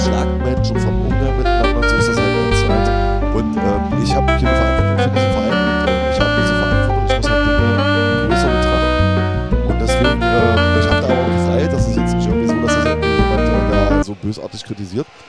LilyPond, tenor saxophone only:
\new Staff \with { instrumentName = "Tenor saxophone" } { \time 4/4 \key g \dorian \tempo 4 = 171 c'4 r2. | f'8 g'8 bes'4 g'4 g'8 f'8~ | f'4 r2. | e'8 e'4. b8 c'4 d'8~ |
d'8 c'4 d'2 r8 | c'8 d'4. d'4. f'8 | dis'2. r4 | c'8 d'8 f'4 d'4 d'8 c'8~ |
c'4 r2. | d'8 ees'8 g'4 ees'4 ees'8 d'8 | }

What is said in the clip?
Schlagmensch und vom Umgang miteinander und so ist das halt eins zu eins. Und ähm, ich habe hier eine Verantwortung für diesen Verein und ähm, ich habe diese Verantwortung, ich muss halt Dinge größer betrachten. Und deswegen, ähm, ich habe da aber auch die Freiheit, das ist jetzt nicht irgendwie so, dass das irgendwie jemand äh, da so bösartig kritisiert,